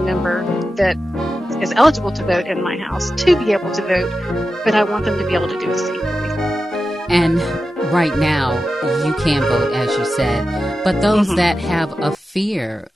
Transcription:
Already playing: C#2 F3 G#3 C#4
0.12 F3 G#3 A#3 C4 C#4
0.28 A#3
0.47 F3 G#3 A#3 C#4
0.80 D#2 A#3
1.14 D#3 G3 A#3 C#4 F4
1.38 C4 D#4
1.49 D#3 G3 A#3 C#4
1.83 G#1 G#3 C4
2.19 D#3 G#3 A#3 C4
2.54 D#3 G#3 A#3 C4
2.91 C#2 F4 G#4 C5
3.16 A#4 C#5
3.26 F3 G#3 C#4 F4 G#4 D#5
3.46 C#5 F5
3.62 F3 G#3 C#4 F4 G#4 C#5
3.84 C5 D#5
3.96 A#1 A#4 C#5
4.21 G#4 C5
4.29 F3 A#3 C#4 F4
4.34 A#4 C#5
4.49 C5 D#5
4.64 F3 A#3 C#4 F4 G#4 A#4 C#5
4.84 F#4 A#4
4.99 F#1 F#4 A#4 C#5
5.26 G#4 C5
5.32 F#3 A#3 C#4 F#4
5.50 F#4 A#4
5.66 F#3 A#3 C#4 F#4 A#4 C#5
6.00 G#1 D#4 C5 D#5
6.36 G#3 C4 D#4 G#4 D#5 F#5
6.71 G#3 C4 D#4 G#4 D#5 G#5
6.99 E4
7.06 A#1 F4
7.10 F4 C5
7.32 A#4 C#5
7.41 C4 C#4 F4 A#4 C5 D#5
7.62 C#5 F5
7.76 C4 C#4 F4 A#4 C#5
8.00 C5 D#5
8.11 F#1 A#4 C#5
8.37 G#4 C5
8.48 A#3 C#4 F#4 A#4 C#5
8.65 C5 D#5
8.82 A#3 C#4 F#4 A#4
8.86 C#5
9.02 F#4 A#4
9.17 G#1 G#4 C5
9.39 A#4 C#5
9.50 C4 D#4 G#4 A#4
9.71 C5 D#5
9.87 C4 D#4 G#4 A#4 C5 F5
10.09 A#4 C#5
10.20 C#2 D#4 G#4 D#5
10.45 D#5 F#5
10.55 C#4 D#4 F4 G#4 C#5 F5
10.92 A#1 A#3 D4 F4 G#4
11.27 D#2 D#4
11.46 G3 A#3
11.61 G3 A#3 D4 D#4 G4
11.82 C4 D#4
11.98 G3 A#3 D#4 G4
12.02 A#3 F4

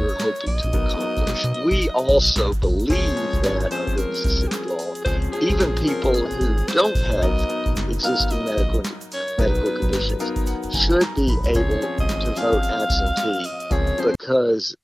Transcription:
Already playing: F#3 B3 D#4 A#4 C#5
0.09 closed hi-hat, shaker
0.19 snare, clap, closed hi-hat, shaker
0.35 closed hi-hat, shaker
0.46 A#1 D#5, open hi-hat
0.63 A#1, closed hi-hat, shaker
0.73 B1 F#3 B3 D#4 A#4, kick, closed hi-hat, shaker
0.89 closed hi-hat, shaker
1.00 F#3 B3 D#4 A#4, closed hi-hat, shaker
1.17 B1, kick, closed hi-hat, shaker
1.27 B2, snare, clap, closed hi-hat, shaker
1.44 B2, closed hi-hat, shaker
1.54 closed hi-hat
1.71 B1, kick, closed hi-hat, shaker
1.82 closed hi-hat, shaker
1.99 closed hi-hat, shaker
2.09 B1, kick, closed hi-hat, shaker
2.25 closed hi-hat, shaker
2.36 B1, snare, clap, closed hi-hat, shaker
2.52 kick, closed hi-hat, shaker
2.63 C2, kick, open hi-hat
2.80 closed hi-hat, shaker
2.89 C#2 F3 C4 C#4 G#4 C#5, kick, closed hi-hat, crash, tambourine, shaker
3.06 closed hi-hat, shaker
3.16 F3 G#3 C#4 G#4, closed hi-hat, shaker
3.33 C2, kick, closed hi-hat, shaker
3.44 G#1, snare, clap, closed hi-hat, tambourine, shaker
3.60 closed hi-hat, shaker
3.70 F3 C4 C#4 G#4 C5, open hi-hat, tambourine, shaker
3.87 kick, closed hi-hat, shaker
3.98 A#4, closed hi-hat, tambourine, shaker
4.14 closed hi-hat, shaker
4.24 C2, kick, closed hi-hat, tambourine, shaker
4.41 closed hi-hat, shaker
4.47 G4 G#4, snare, tambourine
4.51 clap, closed hi-hat, shaker
4.68 closed hi-hat, shaker
4.79 open hi-hat, tambourine, shaker
4.95 closed hi-hat, shaker
5.05 C#2 F3 C4 C#4 G#4 C5, kick, closed hi-hat, tambourine, shaker
5.22 closed hi-hat, shaker
5.32 F3 C4 C#4 G#4, closed hi-hat, shaker
5.49 C#2, kick, closed hi-hat, shaker
5.60 A#1, snare, clap, closed hi-hat, tambourine, shaker
5.77 closed hi-hat, shaker
5.87 F3 C4 C#4 G#4 A#4, open hi-hat, tambourine, shaker
6.04 kick, closed hi-hat, shaker
6.14 G#4, closed hi-hat, tambourine, shaker
6.31 G#1, closed hi-hat, shaker
6.41 G#1, kick, closed hi-hat, tambourine, shaker
6.58 closed hi-hat, shaker
6.68 C5, snare, clap, closed hi-hat, tambourine, shaker
6.84 closed hi-hat, shaker
6.95 A#1, kick, open hi-hat, tambourine, shaker
7.12 A#1, closed hi-hat, shaker
7.22 B1 F#3 B3 D#4 A#4 D#5, kick, closed hi-hat, tambourine, shaker
7.39 closed hi-hat, shaker
7.48 F#3 B3 D#4 A#4, closed hi-hat, shaker
7.66 A#1, kick, closed hi-hat, shaker
7.76 F#1, snare, clap, closed hi-hat, tambourine, shaker
7.93 closed hi-hat, shaker
8.03 F#3 B3 D#4 A#4 F5, open hi-hat, tambourine, shaker
8.20 kick, closed hi-hat, shaker
8.30 D#5, closed hi-hat, tambourine, shaker
8.46 closed hi-hat, shaker
8.57 A#1, kick, closed hi-hat, tambourine, shaker
8.74 closed hi-hat, shaker
8.84 snare, clap, closed hi-hat, tambourine, shaker
9.01 closed hi-hat, shaker
9.11 C#5, open hi-hat, tambourine, shaker
9.28 closed hi-hat, shaker
9.38 B1 F#3 B3 D#4 A#4 B4, kick, closed hi-hat, tambourine, shaker
9.55 closed hi-hat, shaker
9.65 F#3 B3 D#4 B4, closed hi-hat, shaker
9.82 B1, kick, closed hi-hat, shaker
9.93 G#1, snare, clap, closed hi-hat, tambourine, shaker
10.09 closed hi-hat, shaker
10.19 F#3 B3 D#4 A#4 F5, closed hi-hat, tambourine, shaker
10.36 kick, closed hi-hat, shaker
10.46 F#5, closed hi-hat, tambourine, shaker
10.63 F#1, closed hi-hat, shaker
10.73 F#1 G#5, kick, closed hi-hat, tambourine, shaker
10.90 closed hi-hat, shaker
11.00 A#5, snare, clap, closed hi-hat, tambourine, shaker
11.17 kick, closed hi-hat, shaker
11.27 A#1 B5, kick, open hi-hat, tambourine, shaker
11.44 C2, closed hi-hat, shaker
11.54 C#2 F3 C4 C#4 G#4 C#5, kick, closed hi-hat, tambourine, shaker
11.70 closed hi-hat, shaker
11.82 F3 C4 C#4 G#4, closed hi-hat, shaker
11.98 C2 D#5, kick, closed hi-hat, shaker
12.09 G#1, snare, clap, closed hi-hat, tambourine, shaker
12.25 closed hi-hat, shaker
12.36 F3 C4 C#4 G#4 F5, open hi-hat, tambourine, shaker
12.52 kick, closed hi-hat, shaker
12.63 closed hi-hat, tambourine, shaker
12.80 closed hi-hat, shaker
12.90 C2, kick, closed hi-hat, tambourine, shaker
13.06 closed hi-hat, shaker
13.17 snare, clap, closed hi-hat, tambourine, shaker
13.33 closed hi-hat, shaker
13.44 D#5, open hi-hat, tambourine, shaker
13.60 closed hi-hat, shaker
13.70 C#2 F3 C4 C#4 G#4 C#5, kick, closed hi-hat, tambourine, shaker
13.87 closed hi-hat, shaker
13.98 F3 C4 C#4 G#4 C5, closed hi-hat, shaker

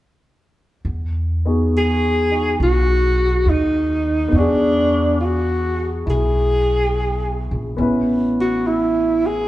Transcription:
0.85 E2
1.45 B3 D#4 F#4 G#4
1.78 G#4
2.31 D#4 F#4
2.60 B1 F#4
3.45 D#2
3.50 D#4
4.28 E2 B3 D4
4.36 D4 F#4 G#4
5.20 F4
5.25 F#4
6.06 B1 E4 G#4
6.10 G#4
7.51 A#1
7.77 A1 B3 C#4 E4
7.82 B4
8.41 F#4
8.67 E4
9.26 G#4

